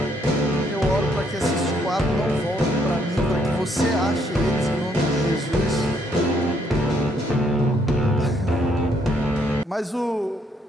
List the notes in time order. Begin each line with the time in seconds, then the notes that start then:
0.23 D2, snare, crash
0.53 crash
0.82 D2, kick, crash
1.12 crash
1.41 F2, snare, crash
1.70 crash
1.99 D2, kick, crash
2.29 crash
2.58 D2, snare, crash
2.88 crash
3.17 D2, kick, crash
3.47 crash
3.76 F2, snare, crash
4.06 crash
4.35 D2, kick, crash
4.65 crash
4.95 D2, snare, crash
5.24 crash
5.53 D2, kick, crash
5.83 crash
6.12 F2, snare, crash
6.42 crash
6.70 D2, kick, snare
6.88 snare
7.17 snare
7.29 D2, high tom
7.59 high tom
7.74 mid tom
7.88 D2, kick
8.03 mid tom
8.18 mid tom
8.47 F2, mid tom
8.62 floor tom
8.77 floor tom
8.92 floor tom
9.06 D2, kick, crash
9.36 crash